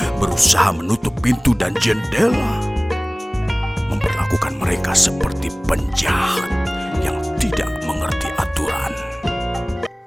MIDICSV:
0, 0, Header, 1, 5, 480
1, 0, Start_track
1, 0, Tempo, 576923
1, 17, Time_signature, 4, 2, 24, 8
1, 8213, End_track
2, 0, Start_track
2, 0, Title_t, "Clean electric guitar"
2, 0, Program_c, 0, 27
2, 1469, Note_on_c, 0, 70, 84
2, 1947, Note_on_c, 0, 68, 90
2, 1957, Note_off_c, 0, 70, 0
2, 2425, Note_off_c, 0, 68, 0
2, 2428, Note_on_c, 0, 66, 86
2, 2909, Note_on_c, 0, 70, 105
2, 2916, Note_off_c, 0, 66, 0
2, 3333, Note_off_c, 0, 70, 0
2, 3336, Note_on_c, 0, 73, 68
2, 3385, Note_off_c, 0, 73, 0
2, 3399, Note_on_c, 0, 72, 94
2, 3724, Note_off_c, 0, 72, 0
2, 5308, Note_on_c, 0, 73, 95
2, 5544, Note_off_c, 0, 73, 0
2, 5547, Note_on_c, 0, 77, 95
2, 6267, Note_off_c, 0, 77, 0
2, 6270, Note_on_c, 0, 75, 96
2, 6749, Note_off_c, 0, 75, 0
2, 6753, Note_on_c, 0, 73, 104
2, 7222, Note_off_c, 0, 73, 0
2, 7232, Note_on_c, 0, 73, 90
2, 7671, Note_off_c, 0, 73, 0
2, 7714, Note_on_c, 0, 77, 105
2, 8194, Note_off_c, 0, 77, 0
2, 8213, End_track
3, 0, Start_track
3, 0, Title_t, "Nylon-string guitar"
3, 0, Program_c, 1, 24
3, 0, Note_on_c, 1, 58, 83
3, 6, Note_on_c, 1, 65, 78
3, 17, Note_on_c, 1, 68, 78
3, 30, Note_on_c, 1, 72, 79
3, 44, Note_on_c, 1, 73, 99
3, 1177, Note_off_c, 1, 58, 0
3, 1183, Note_off_c, 1, 65, 0
3, 1188, Note_off_c, 1, 68, 0
3, 1195, Note_off_c, 1, 72, 0
3, 1201, Note_off_c, 1, 73, 0
3, 1912, Note_on_c, 1, 56, 90
3, 1921, Note_on_c, 1, 63, 81
3, 1929, Note_on_c, 1, 77, 80
3, 1939, Note_on_c, 1, 66, 84
3, 1949, Note_on_c, 1, 70, 86
3, 1956, Note_off_c, 1, 77, 0
3, 1960, Note_on_c, 1, 72, 105
3, 3095, Note_off_c, 1, 56, 0
3, 3100, Note_off_c, 1, 63, 0
3, 3109, Note_off_c, 1, 66, 0
3, 3114, Note_off_c, 1, 70, 0
3, 3119, Note_off_c, 1, 72, 0
3, 3831, Note_on_c, 1, 54, 88
3, 3844, Note_on_c, 1, 61, 82
3, 3855, Note_on_c, 1, 65, 82
3, 3867, Note_on_c, 1, 68, 82
3, 3879, Note_on_c, 1, 70, 100
3, 5015, Note_off_c, 1, 54, 0
3, 5021, Note_off_c, 1, 61, 0
3, 5027, Note_off_c, 1, 65, 0
3, 5033, Note_off_c, 1, 68, 0
3, 5039, Note_off_c, 1, 70, 0
3, 5044, Note_on_c, 1, 54, 79
3, 5048, Note_on_c, 1, 61, 69
3, 5053, Note_on_c, 1, 65, 76
3, 5060, Note_on_c, 1, 68, 75
3, 5064, Note_on_c, 1, 70, 89
3, 5382, Note_off_c, 1, 54, 0
3, 5383, Note_off_c, 1, 61, 0
3, 5386, Note_off_c, 1, 65, 0
3, 5390, Note_off_c, 1, 68, 0
3, 5392, Note_off_c, 1, 70, 0
3, 5400, Note_on_c, 1, 54, 79
3, 5406, Note_on_c, 1, 61, 75
3, 5412, Note_on_c, 1, 65, 76
3, 5417, Note_on_c, 1, 68, 80
3, 5421, Note_on_c, 1, 70, 91
3, 5739, Note_off_c, 1, 54, 0
3, 5742, Note_off_c, 1, 61, 0
3, 5745, Note_off_c, 1, 65, 0
3, 5748, Note_off_c, 1, 68, 0
3, 5750, Note_off_c, 1, 70, 0
3, 5752, Note_on_c, 1, 51, 91
3, 5765, Note_on_c, 1, 63, 85
3, 5776, Note_on_c, 1, 65, 80
3, 5787, Note_on_c, 1, 66, 80
3, 5800, Note_on_c, 1, 73, 96
3, 6935, Note_off_c, 1, 51, 0
3, 6942, Note_off_c, 1, 63, 0
3, 6948, Note_off_c, 1, 65, 0
3, 6953, Note_off_c, 1, 66, 0
3, 6960, Note_off_c, 1, 73, 0
3, 7678, Note_on_c, 1, 58, 89
3, 7688, Note_on_c, 1, 65, 86
3, 7699, Note_on_c, 1, 68, 78
3, 7712, Note_on_c, 1, 72, 86
3, 7725, Note_on_c, 1, 73, 101
3, 8213, Note_off_c, 1, 58, 0
3, 8213, Note_off_c, 1, 65, 0
3, 8213, Note_off_c, 1, 68, 0
3, 8213, Note_off_c, 1, 72, 0
3, 8213, Note_off_c, 1, 73, 0
3, 8213, End_track
4, 0, Start_track
4, 0, Title_t, "Upright bass"
4, 0, Program_c, 2, 32
4, 17, Note_on_c, 2, 34, 92
4, 304, Note_off_c, 2, 34, 0
4, 377, Note_on_c, 2, 41, 82
4, 664, Note_off_c, 2, 41, 0
4, 859, Note_on_c, 2, 34, 83
4, 1145, Note_off_c, 2, 34, 0
4, 1218, Note_on_c, 2, 34, 94
4, 1577, Note_on_c, 2, 46, 75
4, 1589, Note_off_c, 2, 34, 0
4, 1864, Note_off_c, 2, 46, 0
4, 1936, Note_on_c, 2, 32, 86
4, 2223, Note_off_c, 2, 32, 0
4, 2297, Note_on_c, 2, 39, 79
4, 2584, Note_off_c, 2, 39, 0
4, 2775, Note_on_c, 2, 32, 79
4, 3063, Note_off_c, 2, 32, 0
4, 3136, Note_on_c, 2, 32, 88
4, 3495, Note_on_c, 2, 44, 75
4, 3507, Note_off_c, 2, 32, 0
4, 3783, Note_off_c, 2, 44, 0
4, 3858, Note_on_c, 2, 30, 90
4, 4144, Note_off_c, 2, 30, 0
4, 4213, Note_on_c, 2, 37, 84
4, 4502, Note_off_c, 2, 37, 0
4, 4695, Note_on_c, 2, 30, 80
4, 4983, Note_off_c, 2, 30, 0
4, 5058, Note_on_c, 2, 30, 82
4, 5132, Note_off_c, 2, 30, 0
4, 5417, Note_on_c, 2, 37, 73
4, 5491, Note_off_c, 2, 37, 0
4, 5777, Note_on_c, 2, 39, 90
4, 6064, Note_off_c, 2, 39, 0
4, 6137, Note_on_c, 2, 34, 85
4, 6424, Note_off_c, 2, 34, 0
4, 6618, Note_on_c, 2, 39, 77
4, 6904, Note_off_c, 2, 39, 0
4, 6978, Note_on_c, 2, 39, 93
4, 7336, Note_off_c, 2, 39, 0
4, 7336, Note_on_c, 2, 34, 81
4, 7624, Note_off_c, 2, 34, 0
4, 7698, Note_on_c, 2, 34, 97
4, 7984, Note_off_c, 2, 34, 0
4, 8055, Note_on_c, 2, 41, 86
4, 8213, Note_off_c, 2, 41, 0
4, 8213, End_track
5, 0, Start_track
5, 0, Title_t, "Drums"
5, 17, Note_on_c, 9, 36, 109
5, 21, Note_on_c, 9, 82, 41
5, 100, Note_off_c, 9, 36, 0
5, 104, Note_off_c, 9, 82, 0
5, 140, Note_on_c, 9, 82, 30
5, 223, Note_off_c, 9, 82, 0
5, 259, Note_on_c, 9, 77, 59
5, 259, Note_on_c, 9, 82, 79
5, 342, Note_off_c, 9, 77, 0
5, 342, Note_off_c, 9, 82, 0
5, 379, Note_on_c, 9, 82, 31
5, 462, Note_off_c, 9, 82, 0
5, 501, Note_on_c, 9, 37, 97
5, 501, Note_on_c, 9, 82, 44
5, 584, Note_off_c, 9, 37, 0
5, 584, Note_off_c, 9, 82, 0
5, 621, Note_on_c, 9, 82, 29
5, 704, Note_off_c, 9, 82, 0
5, 742, Note_on_c, 9, 82, 79
5, 825, Note_off_c, 9, 82, 0
5, 861, Note_on_c, 9, 82, 33
5, 944, Note_off_c, 9, 82, 0
5, 977, Note_on_c, 9, 36, 119
5, 980, Note_on_c, 9, 82, 44
5, 1060, Note_off_c, 9, 36, 0
5, 1063, Note_off_c, 9, 82, 0
5, 1101, Note_on_c, 9, 77, 57
5, 1184, Note_off_c, 9, 77, 0
5, 1218, Note_on_c, 9, 36, 101
5, 1219, Note_on_c, 9, 82, 70
5, 1301, Note_off_c, 9, 36, 0
5, 1303, Note_off_c, 9, 82, 0
5, 1340, Note_on_c, 9, 77, 65
5, 1340, Note_on_c, 9, 82, 29
5, 1423, Note_off_c, 9, 77, 0
5, 1423, Note_off_c, 9, 82, 0
5, 1460, Note_on_c, 9, 37, 101
5, 1460, Note_on_c, 9, 82, 40
5, 1543, Note_off_c, 9, 37, 0
5, 1544, Note_off_c, 9, 82, 0
5, 1579, Note_on_c, 9, 37, 28
5, 1579, Note_on_c, 9, 82, 29
5, 1662, Note_off_c, 9, 37, 0
5, 1662, Note_off_c, 9, 82, 0
5, 1697, Note_on_c, 9, 36, 57
5, 1698, Note_on_c, 9, 82, 74
5, 1780, Note_off_c, 9, 36, 0
5, 1781, Note_off_c, 9, 82, 0
5, 1820, Note_on_c, 9, 82, 33
5, 1903, Note_off_c, 9, 82, 0
5, 1936, Note_on_c, 9, 36, 113
5, 1938, Note_on_c, 9, 82, 44
5, 2020, Note_off_c, 9, 36, 0
5, 2022, Note_off_c, 9, 82, 0
5, 2177, Note_on_c, 9, 82, 85
5, 2261, Note_off_c, 9, 82, 0
5, 2299, Note_on_c, 9, 82, 32
5, 2382, Note_off_c, 9, 82, 0
5, 2417, Note_on_c, 9, 37, 95
5, 2417, Note_on_c, 9, 82, 47
5, 2500, Note_off_c, 9, 37, 0
5, 2501, Note_off_c, 9, 82, 0
5, 2660, Note_on_c, 9, 82, 76
5, 2743, Note_off_c, 9, 82, 0
5, 2778, Note_on_c, 9, 82, 34
5, 2861, Note_off_c, 9, 82, 0
5, 2897, Note_on_c, 9, 36, 124
5, 2897, Note_on_c, 9, 82, 44
5, 2980, Note_off_c, 9, 36, 0
5, 2980, Note_off_c, 9, 82, 0
5, 3020, Note_on_c, 9, 77, 59
5, 3103, Note_off_c, 9, 77, 0
5, 3136, Note_on_c, 9, 82, 72
5, 3137, Note_on_c, 9, 36, 106
5, 3219, Note_off_c, 9, 82, 0
5, 3220, Note_off_c, 9, 36, 0
5, 3259, Note_on_c, 9, 82, 33
5, 3342, Note_off_c, 9, 82, 0
5, 3377, Note_on_c, 9, 37, 88
5, 3377, Note_on_c, 9, 82, 39
5, 3460, Note_off_c, 9, 37, 0
5, 3460, Note_off_c, 9, 82, 0
5, 3616, Note_on_c, 9, 82, 78
5, 3700, Note_off_c, 9, 82, 0
5, 3738, Note_on_c, 9, 82, 34
5, 3821, Note_off_c, 9, 82, 0
5, 3856, Note_on_c, 9, 82, 41
5, 3857, Note_on_c, 9, 36, 121
5, 3939, Note_off_c, 9, 82, 0
5, 3941, Note_off_c, 9, 36, 0
5, 3974, Note_on_c, 9, 82, 31
5, 4057, Note_off_c, 9, 82, 0
5, 4093, Note_on_c, 9, 77, 58
5, 4093, Note_on_c, 9, 82, 85
5, 4176, Note_off_c, 9, 77, 0
5, 4176, Note_off_c, 9, 82, 0
5, 4212, Note_on_c, 9, 82, 32
5, 4295, Note_off_c, 9, 82, 0
5, 4332, Note_on_c, 9, 37, 89
5, 4332, Note_on_c, 9, 82, 44
5, 4415, Note_off_c, 9, 37, 0
5, 4415, Note_off_c, 9, 82, 0
5, 4453, Note_on_c, 9, 82, 30
5, 4537, Note_off_c, 9, 82, 0
5, 4573, Note_on_c, 9, 82, 77
5, 4657, Note_off_c, 9, 82, 0
5, 4694, Note_on_c, 9, 82, 33
5, 4778, Note_off_c, 9, 82, 0
5, 4814, Note_on_c, 9, 82, 46
5, 4817, Note_on_c, 9, 36, 113
5, 4897, Note_off_c, 9, 82, 0
5, 4900, Note_off_c, 9, 36, 0
5, 4937, Note_on_c, 9, 77, 56
5, 5020, Note_off_c, 9, 77, 0
5, 5055, Note_on_c, 9, 82, 71
5, 5057, Note_on_c, 9, 36, 102
5, 5138, Note_off_c, 9, 82, 0
5, 5140, Note_off_c, 9, 36, 0
5, 5177, Note_on_c, 9, 77, 68
5, 5177, Note_on_c, 9, 82, 33
5, 5260, Note_off_c, 9, 77, 0
5, 5260, Note_off_c, 9, 82, 0
5, 5299, Note_on_c, 9, 37, 86
5, 5299, Note_on_c, 9, 82, 43
5, 5382, Note_off_c, 9, 37, 0
5, 5382, Note_off_c, 9, 82, 0
5, 5418, Note_on_c, 9, 37, 26
5, 5419, Note_on_c, 9, 82, 30
5, 5502, Note_off_c, 9, 37, 0
5, 5502, Note_off_c, 9, 82, 0
5, 5537, Note_on_c, 9, 36, 60
5, 5538, Note_on_c, 9, 82, 75
5, 5620, Note_off_c, 9, 36, 0
5, 5621, Note_off_c, 9, 82, 0
5, 5660, Note_on_c, 9, 82, 34
5, 5743, Note_off_c, 9, 82, 0
5, 5777, Note_on_c, 9, 36, 106
5, 5778, Note_on_c, 9, 82, 43
5, 5860, Note_off_c, 9, 36, 0
5, 5862, Note_off_c, 9, 82, 0
5, 6019, Note_on_c, 9, 82, 83
5, 6102, Note_off_c, 9, 82, 0
5, 6141, Note_on_c, 9, 82, 31
5, 6224, Note_off_c, 9, 82, 0
5, 6260, Note_on_c, 9, 37, 94
5, 6260, Note_on_c, 9, 82, 41
5, 6343, Note_off_c, 9, 37, 0
5, 6344, Note_off_c, 9, 82, 0
5, 6500, Note_on_c, 9, 82, 78
5, 6583, Note_off_c, 9, 82, 0
5, 6621, Note_on_c, 9, 82, 32
5, 6704, Note_off_c, 9, 82, 0
5, 6737, Note_on_c, 9, 36, 118
5, 6743, Note_on_c, 9, 82, 42
5, 6821, Note_off_c, 9, 36, 0
5, 6826, Note_off_c, 9, 82, 0
5, 6861, Note_on_c, 9, 77, 57
5, 6944, Note_off_c, 9, 77, 0
5, 6978, Note_on_c, 9, 36, 97
5, 6980, Note_on_c, 9, 82, 69
5, 7061, Note_off_c, 9, 36, 0
5, 7063, Note_off_c, 9, 82, 0
5, 7101, Note_on_c, 9, 82, 29
5, 7184, Note_off_c, 9, 82, 0
5, 7221, Note_on_c, 9, 37, 84
5, 7221, Note_on_c, 9, 82, 40
5, 7304, Note_off_c, 9, 37, 0
5, 7304, Note_off_c, 9, 82, 0
5, 7461, Note_on_c, 9, 82, 76
5, 7544, Note_off_c, 9, 82, 0
5, 7581, Note_on_c, 9, 82, 33
5, 7664, Note_off_c, 9, 82, 0
5, 7698, Note_on_c, 9, 36, 108
5, 7699, Note_on_c, 9, 82, 41
5, 7782, Note_off_c, 9, 36, 0
5, 7783, Note_off_c, 9, 82, 0
5, 7821, Note_on_c, 9, 82, 29
5, 7904, Note_off_c, 9, 82, 0
5, 7942, Note_on_c, 9, 77, 64
5, 7942, Note_on_c, 9, 82, 79
5, 8025, Note_off_c, 9, 77, 0
5, 8025, Note_off_c, 9, 82, 0
5, 8062, Note_on_c, 9, 82, 30
5, 8145, Note_off_c, 9, 82, 0
5, 8180, Note_on_c, 9, 37, 91
5, 8180, Note_on_c, 9, 82, 42
5, 8213, Note_off_c, 9, 37, 0
5, 8213, Note_off_c, 9, 82, 0
5, 8213, End_track
0, 0, End_of_file